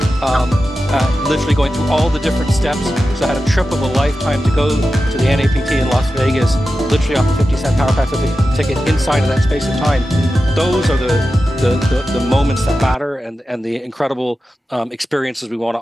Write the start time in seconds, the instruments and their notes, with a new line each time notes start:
Already playing: supersaw synth C3 E3 A3 E4 A4, grand piano C4 E4 A4 E5, synth pluck E4, synth texture E6
0.02 violin section E6, synth bell E6, kick, clap, closed hi-hat, ride, shaker
0.15 closed hi-hat
0.27 detuned saw bass A1, grand piano C4 E4 A4 E5, open hi-hat, ride, shaker
0.40 closed hi-hat, shaker
0.52 supersaw synth B2 D3 G3 D4 G4, grand piano B3 D4 G4 D5, synth pluck B4, violin section D6, synth bell D6, kick, closed hi-hat, ride, shaker
0.64 synth pluck D4, closed hi-hat, shaker
0.76 detuned saw bass G1, synth pluck D4, open hi-hat, ride, shaker
0.89 grand piano B3 D4 G4 B4, synth pluck B4, closed hi-hat, shaker
1.01 synth pluck D4, violin section D6, synth bell D6, kick, clap, closed hi-hat, ride, shaker
1.14 synth pluck D4, closed hi-hat
1.25 detuned saw bass G1, grand piano B3 D4 G4 D5, synth pluck B4, synth bell B5, violin section B5, open hi-hat, ride, shaker
1.38 closed hi-hat, shaker
1.50 kick, closed hi-hat, ride, shaker
1.62 grand piano B3 D4 G4 D5, closed hi-hat, shaker
1.74 detuned saw bass G1, open hi-hat, ride, shaker
1.87 grand piano B3 D4 G4 D5, closed hi-hat, shaker
1.99 kick, clap, closed hi-hat, ride, shaker
2.23 detuned saw bass B1, grand piano B3 D4 G4 D5, open hi-hat, ride, shaker
2.36 closed hi-hat, shaker
2.48 grand piano B3 D4 G4 D5, supersaw synth E4, synth pluck G4, kick, closed hi-hat, ride, shaker
2.61 synth pluck G3, closed hi-hat, shaker
2.73 detuned saw bass F1, synth pluck G3, open hi-hat, ride, shaker
2.85 grand piano B3 D4 G4 B4, synth pluck F4, closed hi-hat, shaker
2.97 synth pluck G3, kick, clap, closed hi-hat, ride, shaker
3.10 synth pluck G3, closed hi-hat
3.22 detuned saw bass G1, grand piano B3 D4 G4 D5, synth pluck E4, open hi-hat, ride, shaker
3.35 closed hi-hat, shaker
3.47 kick, closed hi-hat, ride, shaker
3.59 grand piano B3 D4 G4 D5, closed hi-hat, shaker
3.71 detuned saw bass G1, open hi-hat, ride, shaker
3.84 grand piano B3 D4 G4 D5, closed hi-hat, shaker
3.96 synth bell D6, violin section D6, kick, clap, closed hi-hat, ride, shaker
4.09 closed hi-hat, shaker
4.20 detuned saw bass G1, grand piano B3 D4 G4 D5, open hi-hat, ride, shaker
4.33 closed hi-hat, shaker
4.45 supersaw synth C3 E3 A3 E4 A4, grand piano C4 E4 A4 E5, synth pluck E4, synth texture E6, violin section E6, synth bell E6, kick, closed hi-hat, ride, shaker
4.58 synth pluck A3, closed hi-hat, mid tom, high conga, shaker
4.70 detuned saw bass A1, synth pluck A3, open hi-hat, ride, high woodblock, shaker
4.82 grand piano C4 E4 A4 D5, synth pluck E4, closed hi-hat, shaker
4.94 synth pluck A3, synth bell G6, violin section G6, kick, clap, closed hi-hat, ride, shaker
5.07 synth pluck A3, closed hi-hat
5.19 detuned saw bass A1, grand piano C4 E4 A4 E5, synth pluck E4, mid tom, open hi-hat, ride, high conga, shaker
5.32 closed hi-hat, shaker
5.43 synth bell A6, violin section A6, kick, closed hi-hat, ride, shaker
5.56 grand piano C4 E4 A4 E5, closed hi-hat, shaker
5.68 detuned saw bass A1, violin section A6, synth bell A6, open hi-hat, ride, high woodblock, shaker
5.81 grand piano C4 E4 A4 E5, closed hi-hat, high conga, shaker
5.93 kick, clap, closed hi-hat, shaker
6.17 detuned saw bass C2, grand piano C4 E4 A4 E5, synth bell E6, violin section E6, mid tom, open hi-hat, ride, shaker
6.30 closed hi-hat, shaker
6.42 grand piano C4 E4 A4 E5, synth pluck E4, synth bell D6, violin section D6, kick, closed hi-hat, ride, shaker
6.54 synth pluck A3, closed hi-hat, mid tom, high conga, shaker
6.66 detuned saw bass G1, synth pluck A3, synth bell C6, violin section C6, open hi-hat, ride, high woodblock, shaker
6.79 grand piano C4 E4 A4 D5, synth pluck E4, closed hi-hat, shaker
6.91 synth pluck A3, kick, clap, closed hi-hat, ride, shaker
7.04 synth pluck A3, closed hi-hat
7.16 detuned saw bass A1, grand piano C4 E4 A4 E5, synth pluck E4, mid tom, open hi-hat, ride, high conga, shaker
7.28 closed hi-hat, shaker
7.40 kick, closed hi-hat, ride, shaker
7.53 grand piano C4 E4 A4 E5, closed hi-hat, high woodblock, shaker
7.65 detuned saw bass A1, mid tom, open hi-hat, ride, shaker
7.77 grand piano C4 E4 A4 E5, closed hi-hat, high conga, shaker
7.89 synth bell D6, violin section D6, kick, clap, closed hi-hat, ride, shaker
8.02 closed hi-hat
8.14 detuned saw bass A1, grand piano C4 E4 A4 E5, open hi-hat, ride, shaker
8.27 closed hi-hat, shaker
8.38 supersaw synth C3 G3 G4, grand piano C4 E4 G4 E5, synth pluck G4, synth bell E6, violin section E6, kick, closed hi-hat, ride, shaker
8.51 synth pluck C4, closed hi-hat, mid tom, high conga, shaker
8.63 detuned saw bass C2, synth pluck C4, open hi-hat, ride, high woodblock, shaker
8.76 grand piano C4 E4 G4 D5, synth pluck A4, closed hi-hat, shaker
8.88 synth pluck C4, synth bell G6, violin section G6, kick, clap, closed hi-hat, shaker
9.00 synth pluck C4, closed hi-hat
9.12 detuned saw bass C2, grand piano C4 E4 G4 E5, synth pluck G4, mid tom, open hi-hat, ride, high conga, shaker
9.25 closed hi-hat, shaker
9.37 synth bell A6, violin section A6, kick, closed hi-hat, ride, shaker
9.50 grand piano C4 E4 G4 E5, closed hi-hat, shaker
9.61 detuned saw bass C2, open hi-hat, ride, high woodblock, shaker
9.74 grand piano C4 E4 G4 E5, closed hi-hat, high conga, shaker
9.86 kick, clap, closed hi-hat, ride, shaker
10.11 detuned saw bass E2, grand piano C4 E4 G4 E5, mid tom, open hi-hat, ride, shaker
10.23 closed hi-hat, shaker
10.35 grand piano C4 E4 G4 E5, synth pluck C5, violin section G6, synth bell G6, kick, closed hi-hat, ride, shaker
10.48 synth pluck C4, closed hi-hat, mid tom, high conga, shaker
10.60 detuned saw bass G1, synth pluck C4, open hi-hat, ride, high woodblock, shaker
10.72 grand piano C4 E4 G4 D5, synth pluck B4, closed hi-hat, shaker
10.84 synth pluck C4, synth bell A6, violin section A6, kick, clap, closed hi-hat, ride, shaker
10.97 synth pluck C4, closed hi-hat
11.09 detuned saw bass C2, grand piano C4 E4 G4 E5, synth pluck A4, synth bell G6, violin section G6, mid tom, open hi-hat, ride, high conga, shaker
11.22 closed hi-hat, shaker
11.33 violin section E6, synth bell E6, kick, closed hi-hat, ride, shaker
11.46 grand piano C4 E4 G4 E5, closed hi-hat, high woodblock, shaker
11.58 detuned saw bass C2, mid tom, open hi-hat, ride, shaker
11.71 grand piano C4 E4 G4 E5, closed hi-hat, high conga, shaker
11.83 synth bell G6, violin section G6, kick, clap, closed hi-hat, ride, shaker
11.96 closed hi-hat, shaker
12.07 detuned saw bass C2, grand piano C4 E4 G4 E5, open hi-hat, ride, shaker
12.20 closed hi-hat, shaker
12.31 supersaw synth A3 A4, grand piano C4 E4 A4 E5, synth pluck E4, synth bell E6, violin section E6, kick, closed hi-hat, ride, shaker
12.44 synth pluck A3, closed hi-hat, mid tom, high conga, shaker
12.56 detuned saw bass A1, synth pluck A3, open hi-hat, ride, high woodblock, shaker
12.69 grand piano C4 E4 A4 D5, synth pluck E4, closed hi-hat, shaker
12.81 synth pluck A3, synth bell E6, violin section E6, kick, clap, closed hi-hat, ride, shaker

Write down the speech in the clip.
Um, uh, literally going through all the different steps. So I had a trip of a lifetime to go to the NAPT in Las Vegas, literally off a 50 cent Power Path ticket inside of that space of time. Those are the the, the, the moments that matter and and the incredible um, experiences we want to